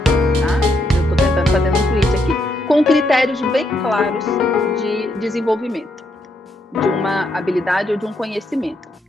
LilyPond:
<<
  \new Staff \with { instrumentName = "Upright piano" } { \time 4/4 \key gis \minor \tempo 4 = 107 <ais ais'>4 <gis gis'>4 <cis' cis''>8 <fis fis'>8 <gis gis'>4 | <b b'>4 <cis' cis''>4 <b b'>8 <fis fis'>8 <gis gis'>8. <ais ais'>16 | <gis gis'>2. r4 | <b dis' fis' gis'>1 | }
  \new Staff \with { instrumentName = "Upright piano" } { \time 4/4 \key gis \minor <cis b dis' e'>2.~ <cis b dis' e'>8 <b fis' ais'>8~ | <b fis' ais'>4 r2 r8 <ais b fis'>8~ | <ais b fis'>4 r2. | gis,,1 | }
  \new Staff \with { instrumentName = "Fingered electric bass" } { \clef bass \time 4/4 \key gis \minor cis,8. cis,8 r16 dis,4 cis,4 b,,8 | r1 | r1 | r1 | }
  \new DrumStaff \with { instrumentName = "Drums" } \drummode { \time 4/4 <hh bd>8 hh16 hh16 hh8 <hh bd>8 <hh bd>8 <hh bd>8 hh8 <hh bd>16 hh16 | r4 r4 r4 r4 | r4 r4 r4 r4 | r4 r4 r4 r4 | }
>>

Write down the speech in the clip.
tá? Eu estou tentando fazer um tweet aqui, com critérios bem claros de desenvolvimento de uma habilidade ou de um conhecimento.